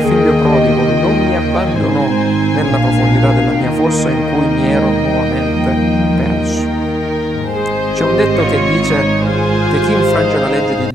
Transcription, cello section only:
X:1
M:4/4
L:1/8
Q:1/4=68
K:Eb
V:1 name="Cello section" clef=bass
E,4 A,,2 B,,2 | E,2 A, G, F,2 E,2 | [K:Ab] A,,8 |]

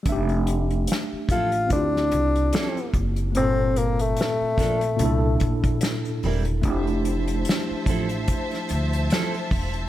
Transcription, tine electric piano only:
X:1
M:4/4
L:1/8
Q:"Swing 16ths" 1/4=73
K:F
V:1 name="Tine electric piano"
[G,A,DGe]4 [CEFG]4 | [B,,A,CFA]4 [B,,DEA]4 | [A,DEG]8 |]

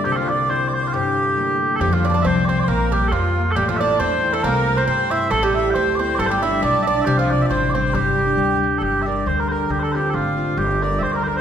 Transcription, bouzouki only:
X:1
M:2/4
L:1/16
Q:"Swing" 1/4=137
K:Gdor
V:1 name="Bouzouki"
z8 | z8 | G, F, D/2 D/2 D C2 C2 | B,2 G,2 F,3 z |
G, F, D2 C3 A, | B,3 C C2 E2 | A, G,3 C2 C2 | A, G, E2 D2 D2 |
G, F,3 C2 C2 | G,6 z2 | z8 | z8 |
z8 |]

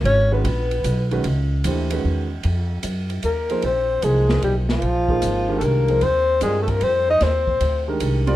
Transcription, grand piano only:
X:1
M:3/4
L:1/8
Q:"Swing" 1/4=151
K:C#dor
V:1 name="Grand piano"
z [D,G,CFB] z3 [D,G,CFB] | z2 [E,=A,=D=G^B] [^D,^G,CF=B]2 z | z4 z [=F,A,DG=c] | [K:Bbmix] z2 [F,B,EAc]3 z |
z [F,B,EAc]2 [E,A,DGB]2 [F,B,EAc] | z2 [G,CFBd]3 z | z3 [E,A,DGB]2 [G,CFBd] |]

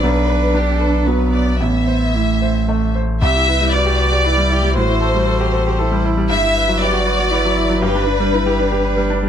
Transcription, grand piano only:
X:1
M:3/4
L:1/16
Q:1/4=117
K:Ador
V:1 name="Grand piano"
B,,,2 B2 D2 B2 F,2 B2 | A,,,2 c2 E2 c2 A,2 c2 | C,, E B G, B G B G B G, E G, | A,, E A G, A G A G A G, E G, |
G,, E B F, B F B F B F, E F, | G,, D B G, B G B G B G, D G, |]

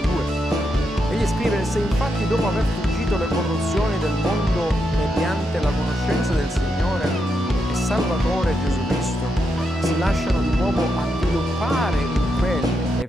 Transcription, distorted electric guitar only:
X:1
M:4/4
L:1/8
Q:1/4=129
K:Amix
V:1 name="Distorted electric guitar" clef=bass
[D,A,D]3 [D,A,D]4- [D,A,D] | [A,,E,A,]3 [A,,E,A,]4- [A,,E,A,] | [A,,E,A,]3 [A,,E,A,]4- [A,,E,A,] | [B,,F,B,]3 [B,,F,B,]4- [B,,F,B,] |
[B,,F,B,]3 [B,,F,B,]4- [B,,F,B,] | [E,,B,,E,]3 [E,,B,,E,]4- [E,,B,,E,] | [E,,B,,E,]3 [E,,B,,E,]4- [E,,B,,E,] |]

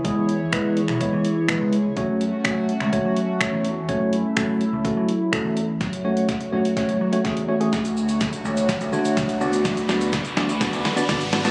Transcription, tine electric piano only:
X:1
M:4/4
L:1/16
Q:1/4=125
K:F#m
V:1 name="Tine electric piano"
[G,B,EG]2 z2 [G,B,EB]2 z2 [G,B,Ec]2 z2 [G,B,EB]2 z2 | [A,CFc]2 z2 [A,CFc]2 z2 [A,CFc]2 z2 [A,CFc]2 z2 | [A,CFc]2 z2 [A,CFA]2 z2 [A,CFA]2 z2 [A,CFA]2 z2 | z2 [A,CFc]2 z2 [A,CFc] z [A,CFc]2 z [A,CFc] [A,CFG] z [A,CFc] [A,CFG] |
z8 z2 [A,DFc]4 [B,DFd]2- | [B,DFd] z [B,DFd]2 z2 [B,DFd] z [B,DFd]2 z [B,DFd] [B,DFd] z [B,DFd] [B,DFd] |]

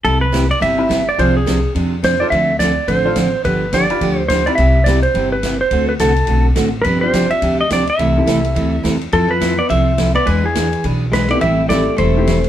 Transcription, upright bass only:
X:1
M:4/4
L:1/8
Q:"Swing" 1/4=211
K:C
V:1 name="Upright bass" clef=bass
C,,4 G,,,4 | C,,4 F,,4 | D,,4 A,,,4 | G,,,4 D,,4 |
C,,4 G,,,4 | D,,2 C,,2 B,,,2 A,,,2 | G,,,4 D,,4 | C,,2 C,,2 D,,2 E,,2 |
F,,4 C,,4 | E,,4 B,,,4 | A,,,4 E,,,4 |]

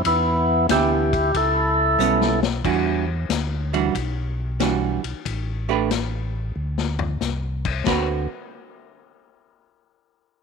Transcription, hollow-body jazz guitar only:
X:1
M:4/4
L:1/8
Q:"Swing" 1/4=92
K:Dmix
V:1 name="Hollow-body jazz guitar"
z2 [E,B,DG] z3 [G,B,^C] z | [E,G,DF] z2 [E,G,DF] z2 [E,G,DF] z | z [A,DGB] z6 | [D,CFB] z6 z |]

